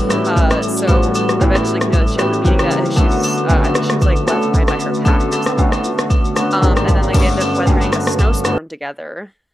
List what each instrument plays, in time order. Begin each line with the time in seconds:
Already playing: grand piano A2 E3 G3 B3 C#4 F#4, analog synth pad G3 C#4 F#4 A4 B4
0.09 grand piano A2 E3 G3 B3 C#4 E4, cross-stick, high agogo, shaker
0.25 shaker
0.37 kick, shaker
0.51 cross-stick, high agogo, shaker
0.63 shaker
0.77 shaker
0.87 grand piano A2 E3 G3 B3 C#4 F#4, kick, high agogo, shaker
1.03 shaker
1.15 high agogo, shaker
1.29 cross-stick, shaker
1.39 grand piano A2 E3 G3 B3 C#4 E4, kick, low woodblock, shaker
1.55 cross-stick, high agogo, shaker
1.67 shaker
1.81 cross-stick, shaker
1.93 kick, high agogo, shaker
2.07 shaker
2.18 grand piano A2 E3 G3 B3 C#4 G4, cross-stick, high agogo, shaker
2.33 shaker
2.44 analog synth pad C#3 E4 A#4, grand piano E3 A#3 C4 C#4 G4, kick, shaker
2.59 cross-stick, high agogo, shaker
2.71 shaker
2.85 shaker
2.96 grand piano D3 A3 B3 C#4 E4, analog synth pad D3 A3 F#4 B4, kick, high agogo, shaker
3.05 grand piano F#4
3.11 shaker
3.23 high agogo, shaker
3.37 shaker
3.48 grand piano C#3 A3 B3 C#4 F#4, kick, low woodblock, shaker
3.54 grand piano D3
3.64 high agogo, shaker
3.75 cross-stick, shaker
3.90 cross-stick, shaker
4.02 kick, high agogo, shaker
4.16 shaker
4.27 grand piano D3 A3 B3 C#4 A4, cross-stick, high agogo, shaker
4.42 shaker
4.54 kick, shaker
4.68 cross-stick, high agogo, shaker
4.80 shaker
4.94 shaker
5.05 grand piano D3 A3 B3 C#4 A4, kick, high agogo, shaker
5.20 shaker
5.32 high agogo, shaker
5.46 cross-stick, shaker
5.57 grand piano D3 A3 B3 C#4 F#4, kick, low woodblock, shaker
5.72 cross-stick, high agogo, shaker
5.84 shaker
5.99 cross-stick, shaker
6.10 kick, high agogo, shaker
6.25 shaker
6.35 grand piano D3 A3 B3 C#4 F#4, cross-stick, high agogo, shaker
6.51 shaker
6.61 grand piano G#2 D#3 A#3 C4 D4 G4, analog synth pad G#3 D4 G4 A#4 C5, kick, shaker
6.76 cross-stick, high agogo, shaker
6.88 kick, shaker
7.03 shaker
7.13 grand piano G2 D3 A3 B3 C#4 F#4, analog synth pad G3 C#4 F#4 A4 B4, kick, crash, high agogo, shaker
7.29 shaker
7.41 high agogo, shaker
7.55 shaker
7.66 grand piano G2 D3 A3 A#3 C#4 F#4, kick, low woodblock, shaker
7.74 grand piano B3
7.81 high agogo, shaker
7.93 cross-stick, shaker
8.07 cross-stick, shaker
8.19 kick, high agogo, shaker
8.33 shaker
8.44 grand piano G2 D3 A3 B3 C#4 F#4, cross-stick, high agogo, shaker